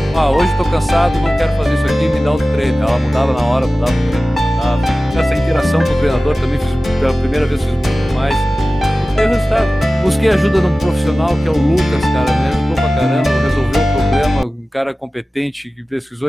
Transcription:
Already playing: G1 G2 D3 F3 A#3 D4 G4
0.14 G1 F3 A#3 D4 G4
0.33 A#5
0.38 G1 F3 A#3 D4 G4 A5
0.63 G1 F3 A#3 D4 G4
0.89 G1 G2 D3 F3 A#3 D4 G4 G5
1.14 G1 F3 A#3 D4 G4
1.26 E5
1.38 G1 F3 A#3 D4 G4
1.63 C#2 F3 A#3 D4 G4 D5
1.88 D2 D3 F3 C4 D4 A4 C5
2.13 D2 C4 D4 A4
2.37 D2 F3 C4 D4 A4 C5
2.63 D2 C4 D4 A4
2.87 D2 D3 F3 C4 D4 A4
3.13 C4 D4 A4
3.37 D2 F3 C4 D4 A4
3.62 A1 C4 D4 A4
3.86 A#1 A#2 D3 F3 C4 D4 A#4
4.12 A#1 F3 C4 D4 A#4
4.36 A#1 F3 C4 D4 A#4 A5
4.61 A#1 F3 C4 D4 A#4
4.83 C3 E3 G3 C4 D4 G4 G5
4.89 C2
5.11 C2 G3 C4 D4 G4
5.19 E5
5.35 C2 G3 C4 D4 G4
5.56 D5
5.60 G3 C4 D4 G4
5.64 E2
5.80 C5
5.85 F1 F3 A3 C4 F4 G4
6.10 F1 C4 F4 G4
6.31 A3 C5
6.35 F1 C4 F4 G4
6.60 F1 C4 F4 G4
6.84 F1 F3 A3 C4 F4 G4
7.09 C4 F4 G4
7.34 F1 A3 C4 F4 G4
7.59 F1 C4 F4 G4
7.83 G1 G2 D3 F3 A#3 D4 G4
8.09 G1 F3 A#3 D4 G4
8.31 G1 F3 A#3 A5
8.35 D4 G4
8.58 G1 F3 A#3 D4 G4
8.81 G1 G2 D3 F3 A#3 D4 G4 G5
9.08 G1 F3 A#3 D4 G4
9.18 E5
9.33 G1 F3 A#3 D4 G4
9.55 G1 F3 A#3 D4 G4 D5
9.81 D2 D3 F3 C4 D4 A4 E5
10.06 D2 C4 D4 A4
10.31 D2 F3 C4 D4 A4 D5
10.55 D2 C4 D4 A4
10.80 D2 D3 F3 C4 D4 A4
11.04 C4 D4 A4
11.28 D2 F3 C4 D4 A4
11.53 D2 C4 D4 A4
11.77 D2 D3 F3 D4 F4 A4
12.02 D2 D4 F4 A4 A5
12.27 D2 D3 F3 D4 F4 A4 G5
12.51 D2 D4 F4 A4
12.75 D2 F3 D4 F4 A4 F5
12.99 C3 D4 F4 A4
13.18 E5
13.24 D2 D3 F3 D4 F4 A4 D5
13.49 F#1 D4 F4 A4
13.73 G1 G2 D3 G3 B3 D4 A4 F5
13.98 G1 G3 B3 D4 A4
14.13 G5
14.23 G1 G2 D3 G3 B3 D4 A4

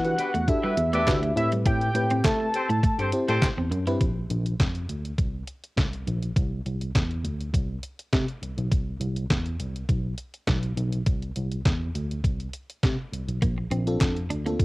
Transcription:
Already playing: E3 F#5
0.04 D4 F#4 G4 B4, closed hi-hat
0.18 B3 G4 B4, muted clean electric guitar stroke, closed hi-hat
0.34 E2 A3, closed hi-hat
0.48 D4 F#4 G4 A4 E5, kick, closed hi-hat
0.62 G3 B3 G4 B4
0.77 E2, muted clean electric guitar stroke, closed hi-hat
0.92 A3 D4 G4 B4 D5 E5, closed hi-hat
1.07 D2 A3 D4 F#4 G4 B4, kick, snare, clap, closed hi-hat
1.23 muted clean electric guitar stroke, closed hi-hat
1.36 A2 C4 E4 G4 B4 E5, closed hi-hat
1.52 G3, closed hi-hat
1.66 A2 A3 G5, kick, closed hi-hat
1.81 closed hi-hat
1.95 A2 C4 E4 G4 B4, muted clean electric guitar stroke, closed hi-hat
2.10 C4, closed hi-hat
2.25 A3 C4 A5, kick, snare, clap, closed hi-hat
2.40 muted clean electric guitar stroke
2.54 C4 G4 A4 C5, closed hi-hat
2.69 A2 A3, closed hi-hat
2.83 A3, kick, closed hi-hat
2.98 G2 C4 G4 A4 C5, muted clean electric guitar stroke, closed hi-hat
3.12 C4 E4 G4 C5, closed hi-hat
3.28 A2 A3 C4 G4 A4 C5, closed hi-hat
3.42 kick, snare, clap, closed hi-hat
3.58 E2 C4
3.71 F#2, muted clean electric guitar stroke, closed hi-hat
3.87 G2 C4 E4 G4 B4, closed hi-hat
4.01 A#1, kick, closed hi-hat
4.30 A#1, closed hi-hat
4.46 closed hi-hat
4.60 F2, kick, snare, clap, closed hi-hat
4.75 closed hi-hat
4.89 D2, closed hi-hat
5.05 closed hi-hat
5.18 C2, kick, closed hi-hat
5.48 closed hi-hat
5.64 closed hi-hat
5.77 C2, kick, snare, clap, closed hi-hat
5.93 closed hi-hat
6.06 A#1, closed hi-hat
6.23 closed hi-hat
6.36 C2, kick, closed hi-hat
6.66 C2, closed hi-hat
6.81 closed hi-hat
6.95 E2, kick, snare, clap, closed hi-hat
7.11 closed hi-hat
7.24 D2, closed hi-hat
7.41 closed hi-hat
7.54 C2, kick, closed hi-hat
7.83 closed hi-hat
7.99 closed hi-hat
8.13 C3, kick, snare, clap, closed hi-hat
8.28 closed hi-hat
8.42 C2, closed hi-hat
8.58 B1, closed hi-hat
8.71 C2, kick, closed hi-hat
9.01 C2, closed hi-hat
9.16 closed hi-hat
9.30 E2, kick, snare, clap, closed hi-hat
9.46 closed hi-hat
9.59 C2, closed hi-hat
9.76 closed hi-hat
9.89 B1, kick, closed hi-hat
10.18 closed hi-hat
10.34 closed hi-hat
10.47 B1, kick, snare, clap, closed hi-hat
10.63 closed hi-hat
10.77 B1, closed hi-hat
10.93 closed hi-hat
11.06 C2, kick, closed hi-hat
11.22 closed hi-hat
11.36 C2, closed hi-hat
11.52 closed hi-hat
11.65 E2, kick, snare, clap, closed hi-hat
11.95 D2, closed hi-hat
12.11 closed hi-hat
12.24 C2, kick, closed hi-hat
12.40 closed hi-hat
12.53 closed hi-hat
12.70 closed hi-hat
12.83 C3, kick, snare, clap, closed hi-hat
13.13 C2, closed hi-hat
13.28 B1, closed hi-hat
13.42 A#1 A#3, kick, closed hi-hat
13.58 muted clean electric guitar stroke
13.71 A#1 C4, closed hi-hat
13.87 C4 D4 F4 A4, closed hi-hat
14.01 F2, muted clean electric guitar stroke, kick, snare, clap, closed hi-hat
14.17 closed hi-hat
14.30 D2 D4, closed hi-hat
14.46 A#3 C4 D4 F4 A4, closed hi-hat
14.60 C2, kick, closed hi-hat

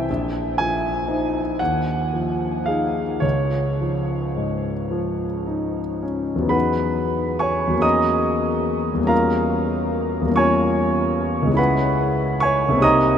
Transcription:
Already playing: C2 E3 E4 C5 E5 G5
0.10 A#1
0.58 F3 G#5
1.08 D#4 C5
1.59 D#2 F#5
2.13 F3
2.66 D#4 G#4 F5
3.20 C#2 C#5
3.81 F3
4.36 G#2
4.91 F3
5.47 D#4
6.02 C#4
6.36 E2 F#3
6.42 B3 D#4
6.48 G#4 B4 F#5 B5
7.39 C#5 G#5 C#6
7.67 E2 F#3
7.73 A#3 C#4
7.80 G#4 D#5 A#5 D#6
8.94 E2 G3
8.99 A#3 C#4
9.06 F4 A#4 F5 A#5
10.21 E2 G3
10.27 A#3 C#4
10.34 F4 C#5 G#5 C#6
11.42 C#2
11.47 G#3 C#4
11.53 E4 B5
11.59 B4 F#5
12.40 C#5 G#5 C#6
12.69 C2 A#3
12.75 C4 D#4
12.81 G4 D#5 A#5 D#6

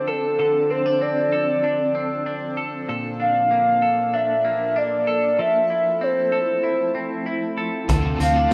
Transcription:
Already playing: D3 F3 C4 D4 A4
0.08 A4
0.39 D3 A4
0.70 C4 C5
0.86 D4
1.01 C4 D5
1.32 A4
1.64 D4
1.95 C4
2.26 D4
2.57 A4
2.89 A#2 A#3 D4 A4
3.20 D4 F5
3.51 A#3
3.82 A4
4.14 D4 E5
4.45 A#3
4.76 D4 D5
5.07 A4
5.39 F3 A3 C4 E4 A4 E5
5.70 E4
6.01 C4 C5
6.32 A4
6.64 E4
6.95 C4
7.26 E4
7.58 A4
7.88 D2 D3 A3 C4 D4 F4 A4, kick, closed hi-hat
8.20 D2 C4 F4 A4 F5, closed hi-hat
8.36 D4
8.51 A3

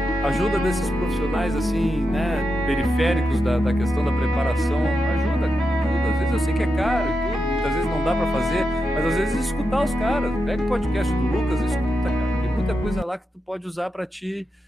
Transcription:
Already playing: F#1 E3 F#3 A3 C#4
0.08 E4
0.33 E3
0.58 F#3
0.83 A3 B3
1.08 C#4
1.33 A3
1.58 G#3 E4
1.83 E3 A3
2.08 F#3
2.33 A3 C#4
2.58 C#4
2.83 C#2 B3
3.08 E4
3.33 E3 G#3
3.58 G#3
3.83 B3
4.08 C#4
4.33 B3
4.58 E4
4.83 E3 C#4
5.08 G#3
5.27 E4
5.33 B3 D#4
5.58 C#4 E4
5.83 B3 C#4
6.09 E3
6.33 E3 D#4
6.58 B3
6.83 E1 B3 E4
7.09 E4
7.33 G#4
7.58 G#4
7.83 E3 E4
8.08 G#3
8.33 B3
8.58 E4
8.83 C#4 G#4
9.09 G#4
9.33 E3 B3
9.58 G#3 A3
9.78 C#4
9.83 B3
10.08 E4
10.33 G#3 G#4
10.58 G#4
10.83 B1 D#3 B3
11.08 F#3
11.33 A3 D#4
11.59 B3
11.71 C#4
11.83 B3 D#4
12.08 D#4
12.33 D#3
12.58 F#3
12.83 E1 G#3

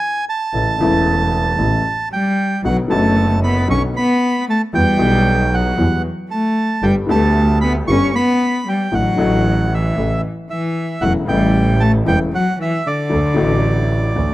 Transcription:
Already playing: G#5
0.29 A5
0.53 A1 A2 C#3 E3 A3 E4
0.79 E1 E2 C#3 E3 A3 E4
1.58 A1 A2 C#3 E3 A3 E4
2.12 G3 G5
2.63 B1 B2 D3 F#3 B3 F#4 F#5
2.88 F#1 F#2 D3 F#3 A3 B3 F#4 A5
3.44 B3 B5
3.67 B1 B2 D3 F#3 B3 C#4 F#4 C#6
3.96 B3 B5
4.49 A3 A5
4.73 E2 E3 G3 B3 F#4 G5
4.97 B1 B2 E3 G3 B3
5.01 G4
5.53 F#3 F#5
5.78 E2 E3 G3 B3 F#4
6.30 A3 A5
6.82 G1 G2 D3 G3 B3 G4 G5
7.08 D2 D3 G3 A3 B3 G4 A5
7.61 B3 B5
7.88 G1 G2 D3 G3 B3 C#4 G4 C#6
8.15 B3 B5
8.68 G3 G5
8.92 A1 A2 D3 F#3 A3 F#4 F#5
9.16 A1 A2 D3 F#3 A3 F#4
9.73 E3 E5
9.96 A1 A2 C#3 E3 A3 E4
10.50 E3 E5
11.01 E1 E2 C#3 E3 F#3 A3 E4 F#5
11.25 A1 A2 C#3 E3 G3 A3 G5
11.30 E4
11.80 A3 A5
12.05 E1 E2 C#3 E3 G3 A3 E4 G5
12.32 F#3 F#5
12.60 E3 E5
12.86 D3 D5
13.09 D2 D3 F#3 A3 F#4
13.34 A1 A2 D3 F#3 A3 F#4
14.15 D2 D3 F#3 A3 F#4

